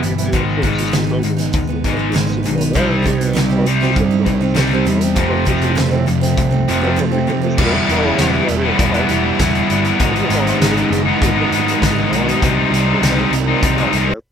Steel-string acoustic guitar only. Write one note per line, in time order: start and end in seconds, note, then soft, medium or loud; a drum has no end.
0.03 0.31 E3 medium
0.03 0.20 G3 medium
0.03 0.18 B3 medium
0.03 0.17 E4 medium
0.18 0.32 G3 medium
0.18 0.32 B3 medium
0.18 0.31 E4 medium
0.32 0.90 G#2 medium
0.32 0.61 D#3 loud
0.32 0.62 G#3 medium
0.32 0.63 B3 medium
0.32 0.64 D#4 medium
0.62 0.92 D#3 medium
0.62 0.92 G#3 medium
0.62 0.93 B3 medium
0.62 0.94 D#4 medium
0.92 1.38 G#2 medium
0.92 1.21 D#3 medium
0.92 1.09 G#3 medium
0.92 1.08 B3 medium
0.92 1.06 D#4 medium
1.07 1.22 G#3 medium
1.07 1.22 B3 medium
1.07 1.23 D#4 medium
1.22 muted steel-string acoustic guitar stroke soft
1.37 1.69 G#3 medium
1.37 1.68 B3 medium
1.37 1.66 D#4 medium
1.67 1.99 G#3 medium
1.67 1.98 B3 medium
1.67 1.95 D#4 medium
1.97 2.12 G#3 medium
1.97 2.13 B3 medium
1.97 2.14 D#4 medium
2.12 2.58 G#2 medium
2.12 2.42 D#3 medium
2.12 2.29 G#3 loud
2.12 2.28 B3 loud
2.12 2.26 D#4 loud
2.27 2.43 G#3 medium
2.27 2.43 B3 medium
2.27 2.44 D#4 medium
2.43 2.72 D#3 medium
2.43 2.60 G#3 medium
2.43 2.58 B3 medium
2.43 2.56 D#4 medium
2.58 2.73 G#3 medium
2.58 2.73 B3 medium
2.58 2.72 D#4 medium
2.73 3.01 C3 medium
2.73 3.03 G3 medium
2.73 3.05 C4 loud
2.73 3.05 D#4 loud
3.03 3.32 C3 medium
3.03 3.33 G3 medium
3.03 3.35 C4 medium
3.03 3.35 D#4 medium
3.33 3.65 C3 medium
3.33 3.51 G3 medium
3.33 3.51 C4 loud
3.33 3.48 D#4 loud
3.49 3.65 G3 medium
3.49 3.66 C4 medium
3.49 3.66 D#4 medium
3.66 muted steel-string acoustic guitar stroke soft
3.81 4.13 G3 medium
3.81 4.11 C4 medium
3.81 4.09 D#4 medium
4.11 4.42 G3 medium
4.11 4.41 C4 medium
4.11 4.39 D#4 medium
4.41 4.55 G3 medium
4.41 4.56 C4 medium
4.41 4.57 D#4 medium
4.55 4.84 C3 medium
4.55 4.73 G3 medium
4.55 4.72 C4 loud
4.55 4.70 D#4 loud
4.71 4.86 G3 medium
4.71 4.87 C4 medium
4.71 4.87 D#4 medium
4.85 5.14 C3 medium
4.85 5.03 G3 medium
4.85 5.01 C4 medium
4.85 5.00 D#4 medium
5.01 5.16 G3 medium
5.01 5.16 C4 medium
5.01 5.15 D#4 medium
5.16 5.74 F2 loud
5.16 5.44 C3 medium
5.16 5.45 F3 loud
5.16 5.47 A3 loud
5.16 5.47 C4 loud
5.45 5.75 C3 medium
5.45 5.76 F3 medium
5.45 5.76 A3 medium
5.45 5.77 C4 medium
5.75 6.22 F2 medium
5.75 6.05 C3 medium
5.75 5.93 F3 loud
5.75 5.92 A3 medium
5.75 5.90 C4 loud
5.91 6.05 F3 medium
5.91 6.06 A3 medium
5.91 6.06 C4 medium
6.06 muted steel-string acoustic guitar stroke soft
6.21 6.53 F3 medium
6.21 6.51 A3 medium
6.21 6.49 C4 medium
6.51 6.83 F3 medium
6.51 6.82 A3 medium
6.51 6.80 C4 medium
6.81 6.97 F3 medium
6.81 6.98 A3 medium
6.81 6.98 C4 medium
6.96 7.43 F2 loud
6.96 7.26 C3 loud
6.96 7.13 F3 loud
6.96 7.12 A3 loud
6.96 7.10 C4 loud
7.11 7.27 F3 medium
7.11 7.28 A3 medium
7.11 7.29 C4 medium
7.27 7.56 C3 medium
7.27 7.43 F3 medium
7.27 7.42 A3 medium
7.27 7.40 C4 medium
7.42 7.57 F3 medium
7.42 7.57 A3 medium
7.42 7.56 C4 medium